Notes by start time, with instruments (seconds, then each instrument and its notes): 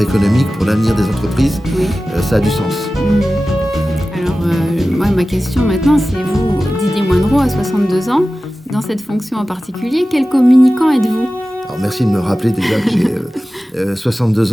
0.08 fingered electric bass F#2, clean electric guitar D#3 A3 C#4 G#4, baritone saxophone A3, kick, open hi-hat, shekere
0.22 fingered electric bass F#2, reed electric piano F#3 B3 D#4, closed hi-hat, shekere
0.34 clean electric guitar C#3 D#3 A3 C#4 G#4, closed hi-hat, shekere
0.48 clean electric guitar F#3, shekere
0.55 baritone saxophone C#4
0.59 fingered electric bass F#2, baritone saxophone B3, snare, closed hi-hat, shekere
0.75 clean electric guitar D#3, shekere
0.86 fingered electric bass B1, clean electric guitar D#3 A3 C#4 G#4, reed electric piano F#3 B3 D#4, kick, closed hi-hat, shekere
1.01 clean electric guitar F#3, snare, shekere
1.12 fingered electric bass B1, reed electric piano F#3 B3 D#4, baritone saxophone F#3, open hi-hat, shekere
1.27 clean electric guitar D#3, snare, shekere
1.38 fingered electric bass F#1, clean electric guitar E3 F#3 A3 C#4, baritone saxophone E3, muted clean electric guitar stroke, kick, snare, closed hi-hat, shekere
1.53 kick, shekere
1.64 fingered electric bass A1, clean electric guitar D#3, snare, closed hi-hat, claves, shekere
1.78 reed electric piano F#3 B3 E4, clean electric guitar A3 C#4 G#4, snare, shekere
1.91 clean electric guitar E3, kick, snare, closed hi-hat, claves, shekere
1.96 horn section F#4
2.06 snare, shekere
2.16 fingered electric bass F#1, clean electric guitar D#3 E3 A3 C#4 G#4, reed electric piano F#3 B3 F#4, kick, snare, closed hi-hat, shekere
2.32 fingered electric bass F#1, shekere
2.41 clean electric guitar C#3 E3 A3 C#4 G#4, closed hi-hat, claves, shekere
2.45 horn section A4
2.56 reed electric piano F#3 B3 E4, clean electric guitar F#3, shekere
2.69 snare, closed hi-hat, shekere
2.83 clean electric guitar D#3, snare, closed hi-hat, claves, shekere
2.94 fingered electric bass F#1, clean electric guitar E3 A3 C#4 G#4, horn section B4, closed hi-hat, shekere
3.09 clean electric guitar E3, snare, closed hi-hat, shekere
3.21 horn section C#5, open hi-hat, claves, shekere
3.37 clean electric guitar C#3, shekere
3.46 fingered electric bass B1, clean electric guitar D#3 F#3 A3 C#4 G#4, kick, closed hi-hat, shekere
3.61 kick, closed hi-hat, shekere
3.73 fingered electric bass D#2, clean electric guitar D#3, snare, closed hi-hat, claves, shekere
3.87 clean electric guitar A3 C#4 G#4, snare, closed hi-hat, shekere
3.98 clean electric guitar E3, kick, closed hi-hat, claves, shekere
4.13 snare, shekere
4.25 fingered electric bass F#2, clean electric guitar D#3 A3 C#4 G#4, kick, closed hi-hat, shekere
4.41 fingered electric bass F#2, closed hi-hat, shekere
4.51 clean electric guitar C#3 D#3 A3 C#4 G#4, closed hi-hat, claves, shekere
4.68 clean electric guitar F#3, shekere
4.78 fingered electric bass F#2, snare, closed hi-hat, shekere
4.92 clean electric guitar D#3, claves, shekere
5.02 fingered electric bass B1, clean electric guitar D#3 A3 C#4 G#4, closed hi-hat, shekere
5.20 clean electric guitar F#3, shekere
5.30 fingered electric bass B1, open hi-hat, claves, shekere
5.46 clean electric guitar D#3, shekere
5.56 fingered electric bass F#1, clean electric guitar F#3, horn section E4, kick, closed hi-hat, shekere
5.71 kick, snare, shekere
5.82 fingered electric bass A1, clean electric guitar D#3, snare, closed hi-hat, shekere
5.98 snare, shekere
6.09 kick, snare, closed hi-hat, shekere
6.14 horn section F#4
6.23 snare, shekere
6.34 fingered electric bass F#1, clean electric guitar D#3, kick, closed hi-hat, shekere
6.49 fingered electric bass F#1, shekere
6.60 clean electric guitar C#3, closed hi-hat, shekere
6.65 horn section A4
6.75 clean electric guitar F#3, shekere
6.87 snare, closed hi-hat, shekere
7.01 clean electric guitar D#3, closed hi-hat, shekere
7.11 fingered electric bass F#1, closed hi-hat, shekere
7.26 clean electric guitar E3, snare, closed hi-hat, shekere
7.38 open hi-hat, shekere
7.44 horn section F#4
7.52 clean electric guitar C#3, snare, shekere
7.65 clean electric guitar F#3
7.92 clean electric guitar D#3
8.18 clean electric guitar E3
8.43 clean electric guitar D#3
8.70 clean electric guitar C#3
8.84 clean electric guitar F#3
9.09 clean electric guitar D#3
9.37 clean electric guitar F#3
9.63 muted clean electric guitar stroke
9.74 clean electric guitar F#3, horn section F#4